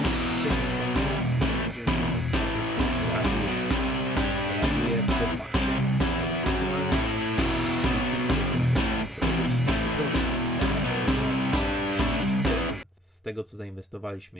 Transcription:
<<
  \new Staff \with { instrumentName = "Distorted electric guitar" } { \clef bass \time 4/4 \key e \minor \tempo 4 = 131 <e, b, e>4 <b, fis b>4 <g, d g>8 <e, b,>8 <a, e a>8 r8 | <e, b, e>8 <e, b,>8 <a, e a>4 <e, b, e>4 <g, d g>8 <b, fis b>8 | <c g c'>4 <g d' g'>4 <d a d'>8 <c g>8 <e b e'>8 r8 | <c g c'>8 <c g>8 <e b e'>4 <fis cis' fis'>4 <a e' a'>4 |
<e, b, e>4 <b, fis b>4 <g, d g>8 <e, b,>8 <a, e a>8 r8 | <e, b, e>8 <e, b,>8 <a, e a>4 <e, b, e>4 <g, d g>8 <b, fis b>8 | <c g c'>4 <g d' g'>4 <d a d'>8 <c g>8 <e b e'>8 r8 | }
  \new DrumStaff \with { instrumentName = "Drums" } \drummode { \time 4/4 <cymc bd sn>4 <cymc bd sn>4 <cymc bd sn>4 <cymc bd sn>4 | <cymc bd sn>4 <cymc bd sn>4 <cymc bd sn>4 <cymc bd sn>4 | <cymc bd sn>4 <cymc bd sn>4 <cymc bd sn>4 <cymc bd sn>4 | <cymc bd sn>4 <cymc bd sn>4 <cymc bd sn>4 <cymc bd sn>4 |
<cymc bd sn>4 <cymc bd sn>4 <cymc bd sn>4 <cymc bd sn>4 | <cymc bd sn>4 <cymc bd sn>4 <cymc bd sn>4 <cymc bd sn>4 | <cymc bd sn>4 <cymc bd sn>4 <cymc bd sn>4 <cymc bd sn>4 | }
>>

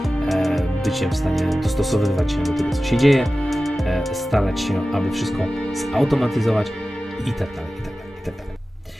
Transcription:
<<
  \new Staff \with { instrumentName = "String quartet" } { \time 4/4 \key g \minor \tempo 4 = 112 <c ees c' g'>1 | <d d' f' a'>1 | <g d' a' bes'>1~ | <g d' a' bes'>1 | }
  \new Staff \with { instrumentName = "Upright piano" } { \time 4/4 \key g \minor d'4 c'4 ees'4 c'4 | d'4 c'4 d'4 c'4 | <g bes d' g'>1~ | <g bes d' g'>1 | }
  \new DrumStaff \with { instrumentName = "Drums" } \drummode { \time 4/4 <hh bd>8 hh16 hh16 <hh bd>8 hh16 hh16 <hh bd>8 hh16 hh16 <hh bd>8 hh16 hh16 | <hh bd>8 hh16 hh16 <hh bd>8 hh16 hh16 <hh bd>8 hh16 hh16 <hh bd>8 hh16 hh16 | bd4 r4 r4 r4 | r4 r4 r4 r4 | }
>>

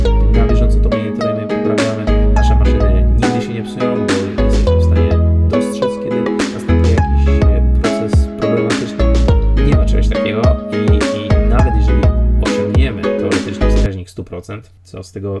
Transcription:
<<
  \new Staff \with { instrumentName = "Synth pluck" } { \time 4/4 \key b \major \tempo 4 = 104 ais'16 r8 dis''16 r8 cis''16 r16 dis''8. r16 cis''16 r16 dis''16 r16 | gis''16 r8 dis''16 r8 fis''16 r8. dis''16 r8. cis''16 r16 | b'16 r8 dis''16 r8 cis''16 r16 b'8. r4 r16 | gis''16 r8 dis''16 r8 e''16 r8. dis''16 r8. cis''16 r16 |
ais'16 r8 dis''16 r8 cis''16 r16 dis''8. r16 cis''16 r16 dis''16 r16 | gis''16 r8 dis''16 r8 b'16 r8. cis''16 r8. dis''16 r16 | }
  \new Staff \with { instrumentName = "Nylon-string guitar" } { \time 4/4 \key b \major r8 <ais dis' gis'>16 r8. <ais dis' gis'>16 r8. <ais dis' gis'>16 <ais dis' gis'>16 r8 <ais dis' gis'>16 r16 | r8 <b dis' gis'>16 r8. <b dis' gis'>16 r8. <b dis' gis'>16 <b dis' gis'>16 r8 <b dis' gis'>16 r16 | r8 <b e' gis'>16 r8. <b e' gis'>16 r8. <b e' gis'>16 <b e' gis'>16 r8 <b e' gis'>16 r16 | r8 <e' gis' cis''>16 r8. <e' gis' cis''>16 r8. <e' gis' cis''>16 <e' gis' cis''>16 r8 <e' gis' cis''>16 r16 |
r8 <dis' gis' ais'>16 r8. <dis' gis' ais'>16 r8. <dis' gis' ais'>16 <dis' gis' ais'>16 r8 <dis' gis' ais'>16 r16 | r8 <dis' gis' b'>16 r8. <dis' gis' b'>16 r8. <dis' gis' b'>16 <dis' gis' b'>16 r8 <dis' gis' b'>16 r16 | }
  \new Staff \with { instrumentName = "Marimba" } { \time 4/4 \key b \major r8 <gis ais dis' gis'>8 r8 <gis ais dis' gis'>8 r8 <gis ais dis' gis'>8 r8 <gis ais dis' gis'>8 | r8 <gis b dis' fis'>8 r8 <gis b dis' fis'>8 r8 <gis b dis' fis'>8 r8 <gis b dis' fis'>8 | r8 <gis b e' gis'>8 r8 <gis b e' gis'>8 r8 <gis b e' fis'>8 r8 <gis b e' gis'>8 | r8 <gis cis' e' gis'>8 r8 <gis cis' e' gis'>8 r8 <gis cis' e' gis'>8 r8 <gis cis' e' gis'>8 |
r8 <gis ais dis' gis'>8 r8 <gis ais dis' gis'>8 r8 <gis ais dis' gis'>8 r8 <gis ais dis' gis'>8 | r8 <gis b dis' fis'>8 r8 <gis b dis' gis'>8 r8 <gis b dis' fis'>8 r8 <gis b dis' fis'>8 | }
  \new Staff \with { instrumentName = "Sub bass" } { \clef bass \time 4/4 \key b \major gis,,8. gis,,8. r2 gis,,8 | b,,8. ais,,8. r2 gis,,8 | e,8. e,8. r2 e,8 | cis,8. b,,8. r2 ais,,8 |
gis,,8. gis,,8. r2 gis,,8 | b,,8. ais,,8. r2 gis,,8 | }
  \new DrumStaff \with { instrumentName = "Drums" } \drummode { \time 4/4 r4 r4 r4 <hc sn>4 | r4 r8 <hc sn>8 r4 <hc sn>8. sn16 | r4 r4 r8. ss16 <hc sn>8. sn16 | bd8. bd16 r8 <hc sn>8 bd4 <hc sn>8. sn16 |
bd8. bd16 r4 bd8. bd16 <hc sn>8 bd8 | bd8. bd16 r8 <hc sn>8 bd4 <hc sn>8. sn16 | }
>>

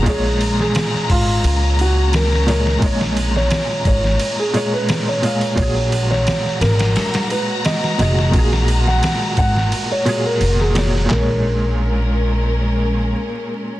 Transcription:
<<
  \new Staff \with { instrumentName = "Felt piano" } { \time 4/4 \key bes \minor \tempo 4 = 87 aes'8. aes'8. f'4 ges'8 bes'8 bes'8 | r8. des''8. des''8. aes'8 ces''8 des''8. | des''8. des''8. bes'4 ces''8 ees''8 ees''8 | r8. ges''8. ges''8. des''8 bes'8 aes'8. |
bes'1 | }
  \new Staff \with { instrumentName = "String section" } { \time 4/4 \key bes \minor <aes des' bes''>1~ | <aes des' bes''>1 | <aes ges' bes''>1~ | <aes ges' bes''>1 |
<aes des' bes'>1 | }
  \new Staff \with { instrumentName = "Felt piano" } { \clef bass \time 4/4 \key bes \minor <bes, aes des''>2.~ <bes, aes des''>8 <bes, aes des''>8 | <bes, aes des''>2~ <bes, aes des''>8 <bes, aes des''>4 <bes, aes f''>8 | <bes, ges aes'>2.~ <bes, ges aes'>8 <bes, ges aes'>8 | <bes, ges aes'>2~ <bes, ges aes'>8 <bes, ges aes'>4 <bes, ges des''>8 |
<bes, aes des''>1 | }
  \new Staff \with { instrumentName = "Upright bass" } { \clef bass \time 4/4 \key bes \minor bes,,4 r8 aes,,8 des,2 | bes,,4 r8 aes,,8 r2 | bes,,4 r8 aes,,8 r4. f,,8 | bes,,4 r8 aes,,8 r4 f,,4 |
bes,,2. r4 | }
  \new DrumStaff \with { instrumentName = "Drums" } \drummode { \time 4/4 <bd cymr>8 cymr16 sn16 <cymr sn>16 sn16 <hho bd>8 cymr8 cymr8 <cymr sn>16 sn16 <cymr sn>16 sn16 | <bd cymr>16 sn16 cymr16 sn16 <cymr sn>8 <bd cymr>16 sn16 cymr8 cymr8 <cymr sn>8 cymr16 cymr16 | <bd cymr>8 cymr16 sn16 <cymr sn>16 sn16 <cymr sn>16 <cymr sn>16 <cymr sn>16 <cymr sn>16 cymr8 <cymr sn>16 sn16 <cymr sn>16 sn16 | <bd cymr>16 sn16 cymr16 sn16 <cymr sn>8 <bd cymr>16 sn16 cymr8 cymr8 cymr16 sn16 <cymr sn>16 sn16 |
<hc sn tomfh>4 r4 r4 r4 | }
>>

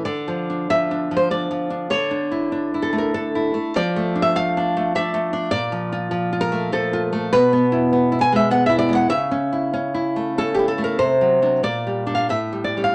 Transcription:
\new Staff \with { instrumentName = "Nylon-string guitar" } { \time 3/4 \key d \minor \tempo 4 = 99 << { d''4 e''8. c''16 d''4 | cis''4. a'16 bes'16 a'4 | d''8. e''16 f''4 e''4 | d''4. bes'8 a'8 r8 |
b'4. gis''16 e''16 fis''16 e''16 d''16 fis''16 | e''2 a'16 g'16 a'16 bes'16 | c''4 d''8. f''16 e''8 d''16 f''16 | } \\ { \tuplet 3/2 { d8 f8 d'8 f8 d'8 f8 d'8 f8 d'8 } | \tuplet 3/2 { d8 d'8 e'8 d'8 e'8 a8 d'8 e'8 a8 } | \tuplet 3/2 { f8 a8 d'8 a8 d'8 a8 d'8 a8 d'8 } | \tuplet 3/2 { bes,8 f8 f'8 f8 f'8 a8 f8 f'8 a8 } |
\tuplet 3/2 { b,8 b8 e'8 b8 e'8 gis8 b8 e'8 gis8 } | \tuplet 3/2 { cis8 cis'8 e'8 cis'8 e'8 a8 cis'8 e'8 a8 } | \tuplet 3/2 { c8 fis8 <fis d'>8 bes,8 g8 <g d'>8 a,8 g8 <g cis'>8 } | } >> }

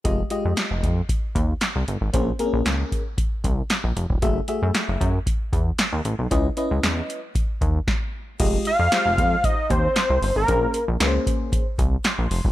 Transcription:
<<
  \new Staff \with { instrumentName = "Analog synth lead" } { \time 4/4 \key f \minor \tempo 4 = 115 r1 | r1 | r1 | r1 |
r8 f''4. ees''8 c''4~ c''16 bes'16~ | bes'8. r2. r16 | }
  \new Staff \with { instrumentName = "FM electric piano" } { \time 4/4 \key f \minor <aes f' g' ees''>8 <aes f' g' ees''>4 r2 r8 | <bes des' aes' c''>8 <bes c' des' aes' bes'>4 r2 r8 | <a ges' aes' fes''>8 <a ges' aes' fes''>4 r2 r8 | <des' fes' ces'' ees''>8 <des' fes' ces'' ees''>4 r2 r8 |
<aes f' g' ees''>8 r8 <aes f' g' c''>4 r2 | <bes des' aes' c''>8 r8 <bes des' aes' b' c''>4 r4 c'''4 | }
  \new Staff \with { instrumentName = "Analog synth bass" } { \clef bass \time 4/4 \key f \minor f,,8 r16 f,16 r16 f,,16 f,8 r8 ees,8 r16 c,16 g,,16 aes,,16 | bes,,8 r16 bes,,16 des,8 r4 c,8 r16 bes,,16 f,,16 ees,,16 | ges,,8 r16 ges,16 r16 ges,,16 ges,8 r8 fes,8 r16 ees,16 a,,16 b,,16 | des,8 r16 des,16 fes,8 r4 ees,8 r4 |
f,,8 r16 f,16 r16 f,,16 f,8 r8 ees,8 r16 c,16 g,,16 aes,,16 | bes,,8 r16 bes,,16 des,8 r4 c,8 r16 bes,,16 f,,16 ees,,16 | }
  \new DrumStaff \with { instrumentName = "Drums" } \drummode { \time 4/4 <hh bd>8 hh8 <hc hh sn>8 <hh bd>8 <hh bd>8 <hh bd>8 <hc hh sn>8 hh8 | <hh bd>8 hh8 <hc hh sn>8 <hh bd>8 <hh bd>8 <hh bd>8 <hc hh sn>8 hh16 bd16 | <hh bd>8 hh8 <hc hh sn>8 <hh bd>8 <hh bd>8 <hh bd>8 <hc hh sn>8 hh8 | <hh bd>8 hh8 <hc hh sn>8 hh8 <hh bd>8 <hh bd>8 <bd sn>4 |
<cymc hh bd>8 hh8 <hc hh sn>8 <hh bd>8 <hh bd>8 <hh bd>8 <hc hh sn>8 hho8 | <hh bd>8 hh8 <hc hh sn>8 <hh bd>8 <hh bd>8 <hh bd>8 <hc hh sn>8 hho16 bd16 | }
>>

